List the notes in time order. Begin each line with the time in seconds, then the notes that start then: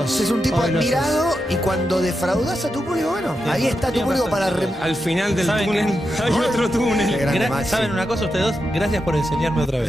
Already playing: D#5
0.05 C3 C4 G4 C5 D#5
0.30 C4 G4 C5 D#5
0.42 G4
0.53 C3 C4 G4 C5 D#5
0.76 C4 G4 C5 D#5
0.90 A#4
0.98 F2 C4 G#4 C5 F5
1.02 G#4
1.22 C4 G#4 A#4 C5 F5
1.45 F2 C4 G#4 C5 F5
1.68 C4 G#4 C5 F5
1.82 C5
1.91 F2 C4 G#4 C5 D5 F5
2.16 C4 G#4 C5 F5
2.27 C5
2.38 A#2 A#3 F4 A#4 D5 F5
2.62 A#3 G4 A#4 D5 F5
2.85 A#2 A#3 G#4 D5 F5
2.89 A#4
3.12 A#3 A#4 D5 F5
3.24 G#4
3.35 A#2 A#3 F4 A#4 D5 F5
3.53 G4
3.60 A#3 A#4 D5 F5
3.67 F4
3.83 D#3 A#3 D#4 A#4 D#5 G5
4.07 A#3 A#4 D#5 G5
4.32 D#3 A#3 A#4 D#5
4.57 A#3 A#4 F5
4.80 D#3 A#3 A#4 G5
5.08 A#3 A#4
5.19 G5
5.28 D#2 D#3 A#3 D#4 G4 D#5
5.46 A#3
5.52 D#2 D#3 A#3 D#4 G4 F5
5.61 D#4
5.76 D#2 D#3 A#3 D#4 G4 A#4 G5
5.92 D#4
5.99 D#2 D#3 A#3 D#4 G4
6.08 D#5
6.13 G5
6.23 D#2 D#3 A#3 D#4 G4 A#4 A#5
6.40 D#4
6.47 D#2 D#3 A#3 D#4 G4
6.55 A#3
6.60 G#5
6.70 A#1 A#2 D#3 A#3 D#4 A#4 G5
6.87 F3
6.96 A#1 A#2 A#3 D#4 A#4
7.02 A#3
7.18 A#1 A#2 A#3 D#4 A#4 F5
7.34 A#4
7.43 A#1 A#2 A#3 D#4 A#4
7.49 D#4
7.56 D#5
7.65 A#1 A#2 A#3 D#4 A#4 D#5
7.81 A#3
7.88 A#1 A#2 A#3 D#4 A#4
7.97 F3
8.12 D#2 D#3 A#3 D#4 A#4 D#5
8.28 A#3
8.36 D#2 D#3 A#3 D#4 A#4 F5
8.45 D#4
8.58 D#2 D#3 A#3 D#4 A#4 G5
8.75 D#4
8.83 D#2 D#3 A#3 D#4 A#4
8.91 D#5 G5
9.05 D#2 D#3 A#3 D#4 A#4 A#5
9.22 D#4
9.29 D#2 D#3 A#3 D#4 A#4
9.37 A#3
9.43 G#5
9.54 A#1 A#2 D3 A#3 F4 D5 G5